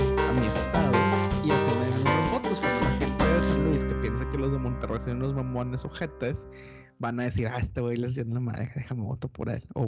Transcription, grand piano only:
0, 0, Header, 1, 2, 480
1, 0, Start_track
1, 0, Key_signature, -3, "minor"
1, 0, Tempo, 377834
1, 225, Time_signature, 4, 2, 24, 8
1, 11359, End_track
2, 0, Start_track
2, 0, Title_t, "Grand piano"
2, 0, Program_c, 0, 0
2, 0, Note_on_c, 0, 55, 90
2, 0, Note_on_c, 0, 67, 95
2, 0, Note_on_c, 0, 79, 85
2, 380, Note_off_c, 0, 55, 0
2, 381, Note_off_c, 0, 67, 0
2, 385, Note_off_c, 0, 79, 0
2, 468, Note_on_c, 0, 60, 76
2, 472, Note_on_c, 0, 72, 78
2, 473, Note_on_c, 0, 75, 75
2, 663, Note_off_c, 0, 60, 0
2, 666, Note_off_c, 0, 72, 0
2, 666, Note_off_c, 0, 75, 0
2, 708, Note_on_c, 0, 60, 81
2, 711, Note_on_c, 0, 72, 80
2, 714, Note_on_c, 0, 75, 83
2, 903, Note_off_c, 0, 60, 0
2, 905, Note_off_c, 0, 72, 0
2, 907, Note_off_c, 0, 75, 0
2, 944, Note_on_c, 0, 55, 93
2, 948, Note_on_c, 0, 67, 95
2, 954, Note_on_c, 0, 79, 91
2, 1337, Note_off_c, 0, 55, 0
2, 1340, Note_off_c, 0, 67, 0
2, 1343, Note_off_c, 0, 79, 0
2, 1418, Note_on_c, 0, 55, 90
2, 1426, Note_on_c, 0, 67, 100
2, 1427, Note_on_c, 0, 79, 97
2, 1814, Note_off_c, 0, 55, 0
2, 1818, Note_off_c, 0, 67, 0
2, 1819, Note_off_c, 0, 79, 0
2, 1900, Note_on_c, 0, 55, 91
2, 1903, Note_on_c, 0, 67, 92
2, 1909, Note_on_c, 0, 79, 90
2, 2098, Note_off_c, 0, 55, 0
2, 2099, Note_off_c, 0, 67, 0
2, 2103, Note_off_c, 0, 79, 0
2, 2139, Note_on_c, 0, 55, 86
2, 2143, Note_on_c, 0, 67, 81
2, 2146, Note_on_c, 0, 79, 86
2, 2534, Note_off_c, 0, 55, 0
2, 2536, Note_off_c, 0, 67, 0
2, 2538, Note_off_c, 0, 79, 0
2, 2622, Note_on_c, 0, 59, 78
2, 2627, Note_on_c, 0, 71, 75
2, 2628, Note_on_c, 0, 74, 79
2, 3015, Note_off_c, 0, 59, 0
2, 3019, Note_off_c, 0, 71, 0
2, 3019, Note_off_c, 0, 74, 0
2, 3104, Note_on_c, 0, 55, 90
2, 3108, Note_on_c, 0, 67, 84
2, 3110, Note_on_c, 0, 79, 90
2, 3300, Note_off_c, 0, 55, 0
2, 3302, Note_off_c, 0, 67, 0
2, 3304, Note_off_c, 0, 79, 0
2, 3345, Note_on_c, 0, 59, 80
2, 3349, Note_on_c, 0, 71, 83
2, 3350, Note_on_c, 0, 74, 85
2, 3737, Note_off_c, 0, 59, 0
2, 3739, Note_off_c, 0, 71, 0
2, 3740, Note_off_c, 0, 74, 0
2, 3829, Note_on_c, 0, 55, 89
2, 3833, Note_on_c, 0, 67, 90
2, 3837, Note_on_c, 0, 79, 88
2, 4022, Note_off_c, 0, 55, 0
2, 4025, Note_off_c, 0, 67, 0
2, 4027, Note_off_c, 0, 79, 0
2, 4059, Note_on_c, 0, 48, 89
2, 4062, Note_on_c, 0, 55, 90
2, 4065, Note_on_c, 0, 60, 88
2, 4068, Note_on_c, 0, 63, 89
2, 4069, Note_on_c, 0, 67, 81
2, 4073, Note_on_c, 0, 72, 102
2, 8605, Note_off_c, 0, 48, 0
2, 8608, Note_off_c, 0, 55, 0
2, 8611, Note_off_c, 0, 60, 0
2, 8614, Note_off_c, 0, 63, 0
2, 8615, Note_off_c, 0, 67, 0
2, 8619, Note_off_c, 0, 72, 0
2, 11359, End_track
0, 0, End_of_file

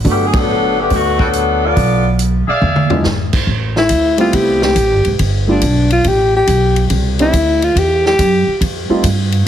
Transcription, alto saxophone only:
0, 0, Header, 1, 2, 480
1, 0, Start_track
1, 0, Key_signature, 1, "major"
1, 0, Tempo, 428571
1, 44, Time_signature, 4, 2, 24, 8
1, 10613, End_track
2, 0, Start_track
2, 0, Title_t, "Alto saxophone"
2, 0, Program_c, 0, 65
2, 4235, Note_on_c, 0, 64, 90
2, 4667, Note_off_c, 0, 64, 0
2, 4710, Note_on_c, 0, 65, 82
2, 4870, Note_on_c, 0, 67, 73
2, 4887, Note_off_c, 0, 65, 0
2, 5179, Note_off_c, 0, 67, 0
2, 5199, Note_on_c, 0, 67, 87
2, 5776, Note_off_c, 0, 67, 0
2, 6169, Note_on_c, 0, 62, 67
2, 6594, Note_off_c, 0, 62, 0
2, 6634, Note_on_c, 0, 65, 80
2, 6809, Note_on_c, 0, 67, 80
2, 6826, Note_off_c, 0, 65, 0
2, 7107, Note_off_c, 0, 67, 0
2, 7129, Note_on_c, 0, 67, 84
2, 7701, Note_off_c, 0, 67, 0
2, 8082, Note_on_c, 0, 64, 88
2, 8553, Note_on_c, 0, 65, 86
2, 8569, Note_off_c, 0, 64, 0
2, 8722, Note_on_c, 0, 67, 74
2, 8738, Note_off_c, 0, 65, 0
2, 9024, Note_off_c, 0, 67, 0
2, 9040, Note_on_c, 0, 67, 92
2, 9616, Note_off_c, 0, 67, 0
2, 10613, End_track
0, 0, End_of_file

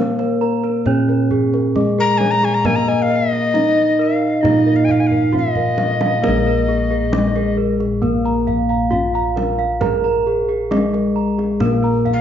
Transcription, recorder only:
0, 0, Header, 1, 2, 480
1, 0, Start_track
1, 0, Tempo, 895522
1, 1423, Time_signature, 4, 2, 24, 8
1, 6541, End_track
2, 0, Start_track
2, 0, Title_t, "Recorder"
2, 0, Program_c, 0, 74
2, 1072, Note_on_c, 0, 82, 107
2, 1168, Note_on_c, 0, 80, 106
2, 1176, Note_off_c, 0, 82, 0
2, 1239, Note_on_c, 0, 82, 123
2, 1247, Note_off_c, 0, 80, 0
2, 1311, Note_on_c, 0, 80, 98
2, 1320, Note_off_c, 0, 82, 0
2, 1363, Note_on_c, 0, 82, 102
2, 1371, Note_off_c, 0, 80, 0
2, 1426, Note_on_c, 0, 80, 98
2, 1434, Note_off_c, 0, 82, 0
2, 1478, Note_on_c, 0, 82, 94
2, 1486, Note_off_c, 0, 80, 0
2, 1547, Note_on_c, 0, 80, 84
2, 1555, Note_off_c, 0, 82, 0
2, 1619, Note_on_c, 0, 77, 98
2, 1627, Note_off_c, 0, 80, 0
2, 1693, Note_on_c, 0, 75, 115
2, 1701, Note_off_c, 0, 77, 0
2, 2152, Note_on_c, 0, 77, 79
2, 2160, Note_off_c, 0, 75, 0
2, 2364, Note_on_c, 0, 75, 80
2, 2372, Note_off_c, 0, 77, 0
2, 2551, Note_on_c, 0, 77, 60
2, 2559, Note_off_c, 0, 75, 0
2, 2598, Note_on_c, 0, 80, 80
2, 2606, Note_off_c, 0, 77, 0
2, 2633, Note_on_c, 0, 77, 52
2, 2641, Note_off_c, 0, 80, 0
2, 2680, Note_on_c, 0, 80, 52
2, 2689, Note_off_c, 0, 77, 0
2, 2717, Note_on_c, 0, 77, 60
2, 2725, Note_off_c, 0, 80, 0
2, 2876, Note_off_c, 0, 77, 0
2, 2881, Note_on_c, 0, 75, 82
2, 4062, Note_off_c, 0, 75, 0
2, 6503, Note_on_c, 0, 77, 108
2, 6541, Note_off_c, 0, 77, 0
2, 6541, End_track
0, 0, End_of_file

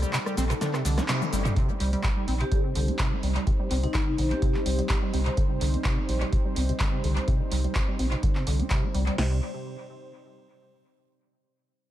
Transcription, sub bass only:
0, 0, Header, 1, 2, 480
1, 0, Start_track
1, 0, Tempo, 476190
1, 1577, Time_signature, 4, 2, 24, 8
1, 11998, End_track
2, 0, Start_track
2, 0, Title_t, "Sub bass"
2, 0, Program_c, 0, 38
2, 377, Note_on_c, 0, 34, 104
2, 530, Note_off_c, 0, 34, 0
2, 857, Note_on_c, 0, 36, 88
2, 1010, Note_off_c, 0, 36, 0
2, 1337, Note_on_c, 0, 31, 112
2, 1490, Note_off_c, 0, 31, 0
2, 1817, Note_on_c, 0, 36, 100
2, 1970, Note_off_c, 0, 36, 0
2, 2295, Note_on_c, 0, 34, 97
2, 2449, Note_off_c, 0, 34, 0
2, 2776, Note_on_c, 0, 36, 83
2, 2930, Note_off_c, 0, 36, 0
2, 3256, Note_on_c, 0, 36, 85
2, 3409, Note_off_c, 0, 36, 0
2, 3736, Note_on_c, 0, 36, 95
2, 3889, Note_off_c, 0, 36, 0
2, 4216, Note_on_c, 0, 34, 102
2, 4369, Note_off_c, 0, 34, 0
2, 4696, Note_on_c, 0, 36, 89
2, 4849, Note_off_c, 0, 36, 0
2, 5176, Note_on_c, 0, 36, 85
2, 5329, Note_off_c, 0, 36, 0
2, 5656, Note_on_c, 0, 36, 96
2, 5809, Note_off_c, 0, 36, 0
2, 6136, Note_on_c, 0, 34, 98
2, 6289, Note_off_c, 0, 34, 0
2, 6616, Note_on_c, 0, 36, 93
2, 6769, Note_off_c, 0, 36, 0
2, 7095, Note_on_c, 0, 36, 88
2, 7249, Note_off_c, 0, 36, 0
2, 7575, Note_on_c, 0, 36, 97
2, 7729, Note_off_c, 0, 36, 0
2, 8056, Note_on_c, 0, 34, 96
2, 8209, Note_off_c, 0, 34, 0
2, 8537, Note_on_c, 0, 36, 93
2, 8690, Note_off_c, 0, 36, 0
2, 9017, Note_on_c, 0, 36, 100
2, 9170, Note_off_c, 0, 36, 0
2, 9257, Note_on_c, 0, 36, 95
2, 9480, Note_off_c, 0, 36, 0
2, 11998, End_track
0, 0, End_of_file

